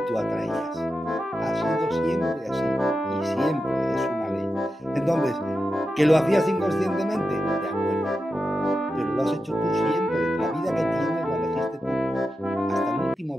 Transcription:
Already playing: B4
0.15 A1 E4
0.46 A3 C4 D4 E4
0.74 E2 E4
0.90 F4
1.05 A3 C4 E4 F4
1.19 G4
1.32 A1 E4
1.62 A3 C4 E4 A4
1.90 E2 B4
2.19 A3 C4 E4
2.47 C2 E4
2.77 G3 C4 D4 E4
3.05 G2
3.21 E4
3.35 G3 C4 E4 F4
3.52 F4
3.63 C2 E4
3.93 G3 C4 E4
4.22 G2
4.53 G3 C4 E4
4.81 C2 C4 E4
5.12 G3 B3 C4 D4 E4
5.40 G2 C4 E4
5.56 D4 F4
5.70 G3 C4 D4 E4 F4
5.86 E4 G4
5.98 C2 C4 E4
6.29 G3 C4 E4 F4 A4
6.57 G2 E4 G4
6.86 G3 C4 E4
7.14 G1 E4 G4
7.43 G3 C4 E4
7.71 G2 E4 A4
8.02 G3 C4 E4 G4
8.18 C4 E4
8.30 G1 D4
8.35 B3
8.60 G3 B3 D4
8.89 E2 D4 G4
9.04 D2
9.19 B1 G3 B3 D4
9.34 A1
9.48 A1 E4 A4
9.78 A3 C4 E4
10.08 E2 E4 B4
10.37 A3 C4 E4 F4 A4
10.52 D4 F4
10.66 A1 C4 E4
10.96 A3 C4 E4
11.24 E2 E4 A4
11.54 A3 C4 E4
11.81 C2 C4 E4
12.12 G3 C4 E4
12.39 G2 C4 E4
12.56 D4 F4
12.69 G3 C4 D4 E4 F4
12.97 C2 C4 E4

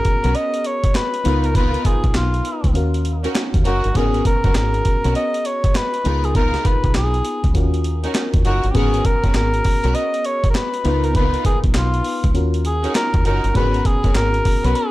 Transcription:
Already playing: B3 C#4 F#4 G#4 A#4
0.05 kick, closed hi-hat
0.24 B1 B3 C#4 F#4 A#4, closed hi-hat
0.35 D#5, closed hi-hat
0.54 closed hi-hat
0.64 C#5, closed hi-hat
0.84 kick, closed hi-hat
0.95 B4, snare, clap, closed hi-hat
1.14 closed hi-hat
1.24 C#2 B3 D#4 F4 A#4 B4, closed hi-hat
1.44 A#4, closed hi-hat
1.54 B3 D#4 F4 A#4 B4, kick, closed hi-hat
1.74 closed hi-hat
1.85 G#4, kick, closed hi-hat
2.04 B1, kick, closed hi-hat
2.15 B1 F4, snare, clap, closed hi-hat
2.34 closed hi-hat
2.45 closed hi-hat
2.64 C#2, kick, closed hi-hat
2.74 D#2 C#4 F#4 A#4 F5, closed hi-hat
2.94 closed hi-hat
3.05 closed hi-hat
3.24 C#4 D#4 F#4 A#4, closed hi-hat
3.35 snare, clap, closed hi-hat
3.54 D#2, kick, closed hi-hat
3.65 F#1 C#4 D#4 F#4 A#4, closed hi-hat
3.84 G1, closed hi-hat
3.94 G#1 B3 C#4 F#4 G#4 A#4, kick, closed hi-hat
4.14 closed hi-hat
4.25 A#4, kick, closed hi-hat
4.44 F#1 B3 C#4 F#4 A#4, kick, closed hi-hat
4.55 G#1 A#4, snare, clap, closed hi-hat
4.74 closed hi-hat
4.85 kick, closed hi-hat
5.04 B1 B3 C#4 F#4 A#4, closed hi-hat
5.15 D#5, closed hi-hat
5.34 closed hi-hat
5.45 C#5, closed hi-hat
5.64 kick, closed hi-hat
5.75 B4, snare, clap, closed hi-hat
5.94 closed hi-hat
6.04 C#2 B3 D#4 F4 G#4 A#4, closed hi-hat
6.24 G#4, closed hi-hat
6.35 B3 D#4 F4 A#4, kick, closed hi-hat
6.54 snare, closed hi-hat
6.65 B4, kick, closed hi-hat
6.84 B1, kick, closed hi-hat
6.95 B1 G#4, snare, clap, closed hi-hat
7.14 closed hi-hat
7.25 closed hi-hat
7.44 C#2, kick, closed hi-hat
7.54 D#2 C#4 F4 F#4 A#4, kick, closed hi-hat
7.74 closed hi-hat
7.84 closed hi-hat
8.04 C#4 D#4 F#4 A#4, closed hi-hat
8.15 snare, clap, closed hi-hat
8.33 D#2, kick, closed hi-hat
8.45 F#1 C#4 D#4 F#4 A#4, closed hi-hat
8.64 G1, closed hi-hat
8.70 B3 G4
8.75 G#1 B3 C#4 F#4 G#4 A#4, kick, closed hi-hat
8.94 closed hi-hat
9.05 A#4, kick, closed hi-hat
9.24 F#1 B3 C#4 F#4 A#4, kick, closed hi-hat
9.34 G#1 A#4, snare, clap, closed hi-hat
9.54 closed hi-hat
9.64 kick, open hi-hat
9.84 B1 B3 C#4 F#4 A#4, closed hi-hat
9.95 D#5, closed hi-hat
10.14 closed hi-hat
10.25 C#5, closed hi-hat
10.44 kick, closed hi-hat
10.50 A#4
10.55 B4, snare, clap, closed hi-hat
10.74 closed hi-hat
10.84 C#2 B3 D#4 F4 A#4 B4, closed hi-hat
11.04 A#4, closed hi-hat
11.15 B3 D#4 F4 A#4 B4, kick, closed hi-hat
11.34 closed hi-hat
11.45 G#4, kick, closed hi-hat
11.64 B1, kick, closed hi-hat
11.74 B1 F4, snare, clap, closed hi-hat
11.94 closed hi-hat
12.04 open hi-hat
12.24 C#2, kick, closed hi-hat
12.34 D#2 C#4 F4 F#4 A#4, closed hi-hat
12.54 closed hi-hat
12.65 G#4, closed hi-hat
12.84 C#4 D#4 F#4 A#4, closed hi-hat
12.95 A#4, snare, clap, closed hi-hat
13.14 D#2, kick, closed hi-hat
13.25 F#1 C#4 D#4 F#4 A#4, closed hi-hat
13.44 G1, closed hi-hat
13.54 G#1 B3 C#4 F#4 G#4 A#4 B4, kick, closed hi-hat
13.74 closed hi-hat
13.85 G#4, kick, closed hi-hat
14.04 F#1 B3 C#4 F#4 A#4, kick, closed hi-hat
14.15 G#1 A#4, snare, clap, closed hi-hat
14.34 closed hi-hat
14.45 kick, open hi-hat
14.64 B1 B3 C#4 F#4 A#4 B4, closed hi-hat
14.75 G#4, closed hi-hat

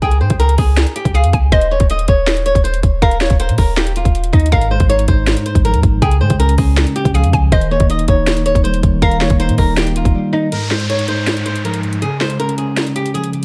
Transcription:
0.02 C#2 G#4 G5, kick, closed hi-hat
0.11 closed hi-hat
0.21 G#2 C5
0.30 C#2, kick, closed hi-hat
0.40 A#4, closed hi-hat
0.49 closed hi-hat
0.58 C#2 G#4, kick, open hi-hat
0.77 snare, closed hi-hat
0.87 closed hi-hat
0.96 G4, closed hi-hat
1.05 C#2, kick, closed hi-hat
1.14 G#4 F5, closed hi-hat
1.24 F2, closed hi-hat
1.33 C#2 G#5, kick, closed hi-hat
1.52 D#1 C5 D#5, kick, closed hi-hat
1.61 closed hi-hat
1.71 C#5
1.80 D#1, kick, closed hi-hat
1.90 D#5, closed hi-hat
1.99 closed hi-hat
2.08 D#1 C#5, kick, closed hi-hat
2.27 snare, closed hi-hat
2.37 closed hi-hat
2.46 C#5, closed hi-hat
2.55 D#1, kick, closed hi-hat
2.64 C5, closed hi-hat
2.74 closed hi-hat
2.83 D#1, kick, closed hi-hat
3.02 D#1 A#4 F5, kick, closed hi-hat
3.11 closed hi-hat
3.21 C#5, snare
3.30 D#1, kick, closed hi-hat
3.40 C5, closed hi-hat
3.49 A#2, closed hi-hat
3.58 D#1 A#4, kick, open hi-hat
3.77 G4, snare, closed hi-hat
3.87 closed hi-hat
3.96 F4, closed hi-hat
4.05 D#1, kick, closed hi-hat
4.15 closed hi-hat
4.24 closed hi-hat
4.33 D#2 D#4 D#5, kick, closed hi-hat
4.40 closed hi-hat
4.46 closed hi-hat
4.52 G#1 G#2 A#4 F5, kick, closed hi-hat
4.61 closed hi-hat
4.71 G#3 C5
4.80 G#1, kick, closed hi-hat
4.89 D#4 C#5, closed hi-hat
4.99 closed hi-hat
5.08 G#1 D#4 C5, kick, closed hi-hat
5.27 snare, closed hi-hat
5.37 closed hi-hat
5.46 C5, closed hi-hat
5.55 G#1, kick, closed hi-hat
5.65 F3 A#4, closed hi-hat
5.74 D#2, closed hi-hat
5.83 G#1 G#2, kick, closed hi-hat
6.02 C#2 C#3 G#4 G5, kick, closed hi-hat
6.11 closed hi-hat
6.21 G#2 G#3 C5
6.30 C#2, kick, closed hi-hat
6.40 C#4 A#4, closed hi-hat
6.49 closed hi-hat
6.58 C#2 C#4 G#4, kick, open hi-hat
6.77 snare, closed hi-hat
6.87 closed hi-hat
6.96 G4, closed hi-hat
7.05 C#2, kick, closed hi-hat
7.14 F3 G#4 F5, closed hi-hat
7.24 F2, closed hi-hat
7.33 C#2 C#3 G#5, kick, closed hi-hat
7.52 D#1 D#3 C5 D#5, kick, closed hi-hat
7.61 closed hi-hat
7.71 A#3 C#5
7.80 D#1, kick, closed hi-hat
7.90 D#4 D#5, closed hi-hat
7.99 closed hi-hat
8.08 D#1 D#4 C#5, kick, closed hi-hat
8.27 snare, closed hi-hat
8.37 closed hi-hat
8.46 C#5, closed hi-hat
8.55 D#1, kick, closed hi-hat
8.64 G3 C5, closed hi-hat
8.74 closed hi-hat
8.83 D#1 D#3, kick, closed hi-hat
9.02 D#1 D#3 A#4 F5, kick, closed hi-hat
9.11 closed hi-hat
9.21 A#3 C#5, snare
9.30 D#1, kick, closed hi-hat
9.40 D#4 C5, closed hi-hat
9.49 A#2, closed hi-hat
9.58 D#1 D#4 A#4, kick, open hi-hat
9.77 G4, snare, closed hi-hat
9.87 closed hi-hat
9.96 F4, closed hi-hat
10.05 D#1, kick, closed hi-hat
10.15 G3
10.33 D#3 D#4 D#5
10.52 G#2 A#4, closed hi-hat, downlifter
10.71 G#3 C5, snare
10.80 closed hi-hat
10.90 D#4 C#5, closed hi-hat
10.99 closed hi-hat
11.08 D#4 C5, closed hi-hat
11.27 snare, closed hi-hat
11.37 closed hi-hat
11.46 C5, closed hi-hat
11.56 closed hi-hat
11.65 F3 A#4, closed hi-hat
11.74 closed hi-hat
11.83 G#2, closed hi-hat
11.93 closed hi-hat
12.02 C#3 G#4, closed hi-hat
12.21 G#3 C5, snare
12.30 closed hi-hat
12.39 C#4 A#4, closed hi-hat
12.49 closed hi-hat
12.58 C#4 G#4, closed hi-hat
12.77 snare, closed hi-hat
12.87 closed hi-hat
12.96 G4, closed hi-hat
13.06 closed hi-hat
13.14 F3 G#4, closed hi-hat
13.24 closed hi-hat
13.33 C#3, closed hi-hat

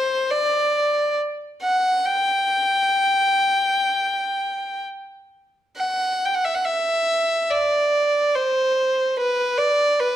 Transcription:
Already playing: C5
0.30 D5
1.61 F#5
2.05 G5
5.76 F#5
6.25 G5
6.34 F#5
6.44 E5
6.54 F#5
6.64 E5
7.50 D5
8.35 C5
9.17 B4
9.58 D5
9.99 B4

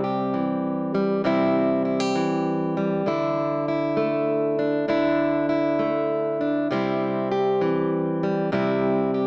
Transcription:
Already playing: C3 G3 C4
0.04 G4
0.34 E3
0.95 G3
1.24 C3 G3 C4 E4
1.85 E4
2.00 G4
2.15 E3
2.77 G3
3.06 D3 D4 E4
3.68 E4
3.97 A3
4.59 D4
4.88 D3 D4 E4
5.49 E4
5.79 A3
6.41 D4
6.71 C3 G3 C4 E4
7.32 G4
7.61 E3
8.23 G3
8.52 C3 G3 C4 E4
9.14 G4

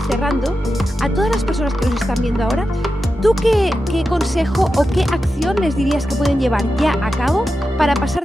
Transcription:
Already playing: G1 G3 D4 A4 A#4
0.01 percussion blips
0.03 closed hi-hat, percussion blips
0.05 percussion blips
0.07 percussion blips
0.10 A#3, cross-stick, closed hi-hat, percussion blips
0.31 F4, percussion blips
0.46 closed hi-hat
0.65 A#3, open hi-hat
0.75 open hi-hat
0.80 G3, kick, percussion blips
0.86 open hi-hat
0.99 F3, closed hi-hat
1.33 A#3, closed hi-hat, percussion blips
1.48 F4, cross-stick
1.67 percussion blips
1.71 percussion blips
1.75 percussion blips
1.78 A#3, kick, open hi-hat, percussion blips
1.82 percussion blips
1.87 percussion blips
1.92 percussion blips
1.97 percussion blips
2.01 G3, open hi-hat, percussion blips
2.16 F3, closed hi-hat
2.35 cross-stick
2.50 A#3, closed hi-hat, percussion blips
2.69 F4
2.84 cross-stick, percussion blips
3.04 A#3, kick, closed hi-hat
3.19 G3
3.38 F3, closed hi-hat, percussion blips
3.53 C2 C4, kick
3.72 A#3, percussion blips
3.87 F4, closed hi-hat
4.06 percussion blips
4.21 A#3, cross-stick, closed hi-hat, percussion blips
4.40 G3
4.47 G4
4.55 F3, kick, open hi-hat, percussion blips
4.61 kick
4.66 kick
4.74 kick, open hi-hat, percussion blips
4.78 kick
4.84 D5, kick
4.89 A#3, kick
4.92 kick
4.94 kick
4.97 kick
5.00 kick
5.03 kick
5.05 F4, kick, cross-stick, closed hi-hat, percussion blips
5.23 kick
5.42 A#3, closed hi-hat
5.57 G3, cross-stick
5.76 F3
5.87 F5
5.91 closed hi-hat, percussion blips
6.10 A#3, open hi-hat
6.25 F4, kick, closed hi-hat, percussion blips
6.59 A#3, closed hi-hat
6.79 G3, percussion blips
6.81 percussion blips
6.86 percussion blips
6.89 percussion blips
6.91 F3, cross-stick, percussion blips
7.13 closed hi-hat, percussion blips
7.28 A#3, kick, open hi-hat
7.47 F4, open hi-hat, percussion blips
7.62 percussion blips
7.81 A#3, cross-stick
7.96 G3, closed hi-hat, percussion blips

